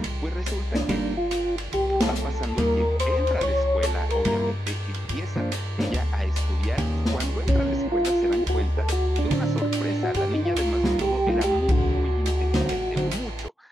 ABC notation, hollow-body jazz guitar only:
X:1
M:4/4
L:1/8
Q:"Swing" 1/4=142
K:Cdor
V:1 name="Hollow-body jazz guitar"
z4 [G,B,E] z3 | z4 [G,B,E] z3 | z4 [G,^A,=E] z3 | z [F,B,D] z [F,B,D] z4 |
[E,B,_DG] z6 z | z4 [D,^F,CE] z3 | z3 [G,B,E] z [G,B,E] z2 | z3 [D,^F,CE] z [D,F,CE] z2 |]